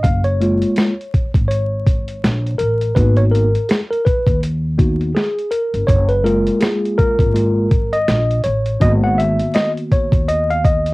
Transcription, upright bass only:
0, 0, Header, 1, 2, 480
1, 0, Start_track
1, 0, Key_signature, 6, "major"
1, 0, Tempo, 731707
1, 25, Time_signature, 4, 2, 24, 8
1, 7171, End_track
2, 0, Start_track
2, 0, Title_t, "Upright bass"
2, 0, Program_c, 0, 32
2, 26, Note_on_c, 0, 30, 102
2, 407, Note_off_c, 0, 30, 0
2, 884, Note_on_c, 0, 32, 88
2, 1437, Note_off_c, 0, 32, 0
2, 1467, Note_on_c, 0, 34, 105
2, 1657, Note_off_c, 0, 34, 0
2, 1708, Note_on_c, 0, 33, 86
2, 1898, Note_off_c, 0, 33, 0
2, 1943, Note_on_c, 0, 32, 108
2, 2326, Note_off_c, 0, 32, 0
2, 2802, Note_on_c, 0, 39, 93
2, 3356, Note_off_c, 0, 39, 0
2, 3765, Note_on_c, 0, 31, 81
2, 3843, Note_off_c, 0, 31, 0
2, 3864, Note_on_c, 0, 30, 117
2, 4246, Note_off_c, 0, 30, 0
2, 4719, Note_on_c, 0, 32, 90
2, 5275, Note_off_c, 0, 32, 0
2, 5304, Note_on_c, 0, 34, 105
2, 5495, Note_off_c, 0, 34, 0
2, 5547, Note_on_c, 0, 33, 99
2, 5737, Note_off_c, 0, 33, 0
2, 5781, Note_on_c, 0, 32, 115
2, 6164, Note_off_c, 0, 32, 0
2, 6640, Note_on_c, 0, 39, 83
2, 7171, Note_off_c, 0, 39, 0
2, 7171, End_track
0, 0, End_of_file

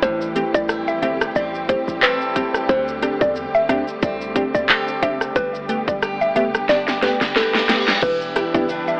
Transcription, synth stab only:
0, 0, Header, 1, 2, 480
1, 0, Start_track
1, 0, Tempo, 666667
1, 18, Time_signature, 4, 2, 24, 8
1, 6479, End_track
2, 0, Start_track
2, 0, Title_t, "Synth stab"
2, 0, Program_c, 0, 62
2, 256, Note_on_c, 0, 57, 78
2, 258, Note_on_c, 0, 60, 71
2, 260, Note_on_c, 0, 67, 89
2, 365, Note_off_c, 0, 57, 0
2, 366, Note_off_c, 0, 60, 0
2, 366, Note_off_c, 0, 67, 0
2, 736, Note_on_c, 0, 57, 78
2, 738, Note_on_c, 0, 60, 73
2, 740, Note_on_c, 0, 67, 86
2, 845, Note_off_c, 0, 57, 0
2, 846, Note_off_c, 0, 60, 0
2, 847, Note_off_c, 0, 67, 0
2, 1216, Note_on_c, 0, 57, 80
2, 1218, Note_on_c, 0, 60, 70
2, 1220, Note_on_c, 0, 67, 82
2, 1325, Note_off_c, 0, 57, 0
2, 1326, Note_off_c, 0, 60, 0
2, 1327, Note_off_c, 0, 67, 0
2, 1697, Note_on_c, 0, 57, 81
2, 1698, Note_on_c, 0, 60, 74
2, 1700, Note_on_c, 0, 67, 85
2, 1805, Note_off_c, 0, 57, 0
2, 1806, Note_off_c, 0, 60, 0
2, 1807, Note_off_c, 0, 67, 0
2, 2176, Note_on_c, 0, 60, 76
2, 2178, Note_on_c, 0, 62, 74
2, 2180, Note_on_c, 0, 67, 88
2, 2285, Note_off_c, 0, 60, 0
2, 2286, Note_off_c, 0, 62, 0
2, 2287, Note_off_c, 0, 67, 0
2, 2657, Note_on_c, 0, 60, 75
2, 2659, Note_on_c, 0, 62, 71
2, 2660, Note_on_c, 0, 67, 88
2, 2765, Note_off_c, 0, 60, 0
2, 2766, Note_off_c, 0, 62, 0
2, 2767, Note_off_c, 0, 67, 0
2, 3136, Note_on_c, 0, 60, 77
2, 3139, Note_on_c, 0, 62, 69
2, 3140, Note_on_c, 0, 67, 86
2, 3245, Note_off_c, 0, 60, 0
2, 3246, Note_off_c, 0, 62, 0
2, 3247, Note_off_c, 0, 67, 0
2, 3617, Note_on_c, 0, 60, 80
2, 3619, Note_on_c, 0, 62, 69
2, 3620, Note_on_c, 0, 67, 87
2, 3725, Note_off_c, 0, 60, 0
2, 3726, Note_off_c, 0, 62, 0
2, 3727, Note_off_c, 0, 67, 0
2, 4096, Note_on_c, 0, 57, 77
2, 4098, Note_on_c, 0, 59, 73
2, 4100, Note_on_c, 0, 67, 88
2, 4205, Note_off_c, 0, 57, 0
2, 4206, Note_off_c, 0, 59, 0
2, 4207, Note_off_c, 0, 67, 0
2, 4576, Note_on_c, 0, 57, 77
2, 4578, Note_on_c, 0, 59, 72
2, 4580, Note_on_c, 0, 67, 84
2, 4685, Note_off_c, 0, 57, 0
2, 4686, Note_off_c, 0, 59, 0
2, 4687, Note_off_c, 0, 67, 0
2, 5057, Note_on_c, 0, 57, 80
2, 5059, Note_on_c, 0, 59, 68
2, 5060, Note_on_c, 0, 67, 86
2, 5165, Note_off_c, 0, 57, 0
2, 5166, Note_off_c, 0, 59, 0
2, 5167, Note_off_c, 0, 67, 0
2, 5537, Note_on_c, 0, 57, 78
2, 5538, Note_on_c, 0, 59, 76
2, 5540, Note_on_c, 0, 67, 85
2, 5645, Note_off_c, 0, 57, 0
2, 5646, Note_off_c, 0, 59, 0
2, 5647, Note_off_c, 0, 67, 0
2, 6017, Note_on_c, 0, 64, 79
2, 6020, Note_on_c, 0, 67, 84
2, 6071, Note_off_c, 0, 64, 0
2, 6073, Note_off_c, 0, 67, 0
2, 6151, Note_on_c, 0, 59, 75
2, 6152, Note_on_c, 0, 62, 69
2, 6153, Note_on_c, 0, 64, 66
2, 6155, Note_on_c, 0, 67, 78
2, 6236, Note_off_c, 0, 59, 0
2, 6237, Note_off_c, 0, 62, 0
2, 6238, Note_off_c, 0, 64, 0
2, 6238, Note_off_c, 0, 67, 0
2, 6479, End_track
0, 0, End_of_file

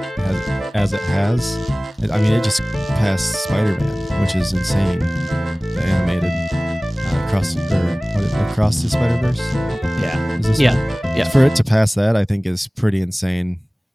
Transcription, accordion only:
0, 0, Header, 1, 2, 480
1, 0, Start_track
1, 0, Tempo, 301963
1, 1235, Time_signature, 4, 2, 24, 8
1, 18454, End_track
2, 0, Start_track
2, 0, Title_t, "Accordion"
2, 0, Program_c, 0, 21
2, 751, Note_on_c, 0, 64, 62
2, 752, Note_on_c, 0, 60, 76
2, 757, Note_on_c, 0, 69, 84
2, 1089, Note_off_c, 0, 60, 0
2, 1089, Note_off_c, 0, 64, 0
2, 1092, Note_off_c, 0, 69, 0
2, 1719, Note_on_c, 0, 60, 73
2, 1719, Note_on_c, 0, 64, 66
2, 1724, Note_on_c, 0, 69, 75
2, 2054, Note_off_c, 0, 60, 0
2, 2054, Note_off_c, 0, 64, 0
2, 2056, Note_off_c, 0, 69, 0
2, 2671, Note_on_c, 0, 60, 73
2, 2678, Note_on_c, 0, 64, 64
2, 2685, Note_on_c, 0, 72, 77
2, 3011, Note_off_c, 0, 60, 0
2, 3014, Note_off_c, 0, 64, 0
2, 3017, Note_off_c, 0, 72, 0
2, 3642, Note_on_c, 0, 60, 68
2, 3646, Note_on_c, 0, 64, 66
2, 3659, Note_on_c, 0, 72, 80
2, 3977, Note_off_c, 0, 60, 0
2, 3979, Note_off_c, 0, 64, 0
2, 3985, Note_off_c, 0, 72, 0
2, 4579, Note_on_c, 0, 60, 76
2, 4589, Note_on_c, 0, 64, 68
2, 4595, Note_on_c, 0, 69, 85
2, 4926, Note_off_c, 0, 60, 0
2, 4931, Note_off_c, 0, 64, 0
2, 4934, Note_off_c, 0, 69, 0
2, 5529, Note_on_c, 0, 60, 70
2, 5535, Note_on_c, 0, 64, 64
2, 5540, Note_on_c, 0, 69, 84
2, 5881, Note_off_c, 0, 60, 0
2, 5884, Note_off_c, 0, 64, 0
2, 5886, Note_off_c, 0, 69, 0
2, 6495, Note_on_c, 0, 60, 70
2, 6506, Note_on_c, 0, 64, 69
2, 6513, Note_on_c, 0, 69, 78
2, 6844, Note_off_c, 0, 60, 0
2, 6850, Note_off_c, 0, 64, 0
2, 6853, Note_off_c, 0, 69, 0
2, 7441, Note_on_c, 0, 60, 65
2, 7450, Note_on_c, 0, 64, 64
2, 7459, Note_on_c, 0, 69, 86
2, 7797, Note_off_c, 0, 60, 0
2, 7802, Note_off_c, 0, 64, 0
2, 7806, Note_off_c, 0, 69, 0
2, 8397, Note_on_c, 0, 60, 70
2, 8402, Note_on_c, 0, 64, 69
2, 8414, Note_on_c, 0, 69, 88
2, 8755, Note_off_c, 0, 60, 0
2, 8758, Note_off_c, 0, 64, 0
2, 8763, Note_off_c, 0, 69, 0
2, 9376, Note_on_c, 0, 60, 70
2, 9377, Note_on_c, 0, 64, 62
2, 9390, Note_on_c, 0, 66, 81
2, 9724, Note_off_c, 0, 60, 0
2, 9725, Note_off_c, 0, 64, 0
2, 9731, Note_off_c, 0, 66, 0
2, 10340, Note_on_c, 0, 60, 76
2, 10351, Note_on_c, 0, 64, 73
2, 10352, Note_on_c, 0, 69, 82
2, 10686, Note_off_c, 0, 60, 0
2, 10691, Note_off_c, 0, 64, 0
2, 10692, Note_off_c, 0, 69, 0
2, 11306, Note_on_c, 0, 60, 71
2, 11321, Note_on_c, 0, 64, 65
2, 11325, Note_on_c, 0, 69, 87
2, 11649, Note_off_c, 0, 60, 0
2, 11656, Note_off_c, 0, 64, 0
2, 11658, Note_off_c, 0, 69, 0
2, 12255, Note_on_c, 0, 60, 70
2, 12259, Note_on_c, 0, 64, 69
2, 12267, Note_on_c, 0, 71, 87
2, 12603, Note_off_c, 0, 60, 0
2, 12605, Note_off_c, 0, 64, 0
2, 12609, Note_off_c, 0, 71, 0
2, 13228, Note_on_c, 0, 60, 73
2, 13232, Note_on_c, 0, 64, 66
2, 13234, Note_on_c, 0, 66, 84
2, 13569, Note_off_c, 0, 60, 0
2, 13571, Note_off_c, 0, 64, 0
2, 13572, Note_off_c, 0, 66, 0
2, 14187, Note_on_c, 0, 60, 74
2, 14187, Note_on_c, 0, 64, 69
2, 14200, Note_on_c, 0, 69, 83
2, 14528, Note_off_c, 0, 60, 0
2, 14528, Note_off_c, 0, 64, 0
2, 14534, Note_off_c, 0, 69, 0
2, 15139, Note_on_c, 0, 60, 69
2, 15146, Note_on_c, 0, 64, 60
2, 15156, Note_on_c, 0, 69, 81
2, 15484, Note_off_c, 0, 60, 0
2, 15487, Note_off_c, 0, 64, 0
2, 15492, Note_off_c, 0, 69, 0
2, 16101, Note_on_c, 0, 60, 83
2, 16108, Note_on_c, 0, 64, 69
2, 16111, Note_on_c, 0, 69, 84
2, 16444, Note_off_c, 0, 60, 0
2, 16447, Note_off_c, 0, 64, 0
2, 16449, Note_off_c, 0, 69, 0
2, 17058, Note_on_c, 0, 60, 74
2, 17065, Note_on_c, 0, 64, 72
2, 17070, Note_on_c, 0, 69, 75
2, 17402, Note_off_c, 0, 60, 0
2, 17405, Note_off_c, 0, 64, 0
2, 17408, Note_off_c, 0, 69, 0
2, 18000, Note_on_c, 0, 60, 83
2, 18009, Note_on_c, 0, 64, 73
2, 18012, Note_on_c, 0, 69, 83
2, 18352, Note_off_c, 0, 60, 0
2, 18357, Note_off_c, 0, 64, 0
2, 18358, Note_off_c, 0, 69, 0
2, 18454, End_track
0, 0, End_of_file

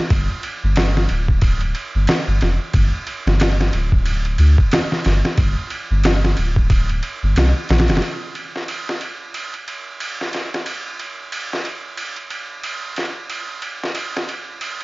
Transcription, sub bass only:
0, 0, Header, 1, 2, 480
1, 0, Start_track
1, 0, Key_signature, -2, "minor"
1, 0, Tempo, 659341
1, 80, Time_signature, 4, 2, 24, 8
1, 10803, End_track
2, 0, Start_track
2, 0, Title_t, "Sub bass"
2, 0, Program_c, 0, 38
2, 77, Note_on_c, 0, 31, 101
2, 202, Note_off_c, 0, 31, 0
2, 463, Note_on_c, 0, 31, 105
2, 782, Note_off_c, 0, 31, 0
2, 802, Note_on_c, 0, 26, 104
2, 1262, Note_off_c, 0, 26, 0
2, 1420, Note_on_c, 0, 31, 91
2, 1507, Note_off_c, 0, 31, 0
2, 1657, Note_on_c, 0, 31, 84
2, 1746, Note_off_c, 0, 31, 0
2, 1757, Note_on_c, 0, 29, 94
2, 1883, Note_off_c, 0, 29, 0
2, 1998, Note_on_c, 0, 31, 94
2, 2123, Note_off_c, 0, 31, 0
2, 2376, Note_on_c, 0, 31, 106
2, 2698, Note_off_c, 0, 31, 0
2, 2718, Note_on_c, 0, 26, 105
2, 3180, Note_off_c, 0, 26, 0
2, 3193, Note_on_c, 0, 38, 103
2, 3321, Note_off_c, 0, 38, 0
2, 3681, Note_on_c, 0, 31, 96
2, 3805, Note_off_c, 0, 31, 0
2, 3916, Note_on_c, 0, 31, 102
2, 4042, Note_off_c, 0, 31, 0
2, 4300, Note_on_c, 0, 31, 109
2, 4620, Note_off_c, 0, 31, 0
2, 4644, Note_on_c, 0, 26, 101
2, 5103, Note_off_c, 0, 26, 0
2, 5263, Note_on_c, 0, 31, 90
2, 5349, Note_off_c, 0, 31, 0
2, 5360, Note_on_c, 0, 36, 95
2, 5484, Note_off_c, 0, 36, 0
2, 5603, Note_on_c, 0, 34, 93
2, 5743, Note_on_c, 0, 29, 70
2, 5754, Note_off_c, 0, 34, 0
2, 5829, Note_off_c, 0, 29, 0
2, 10803, End_track
0, 0, End_of_file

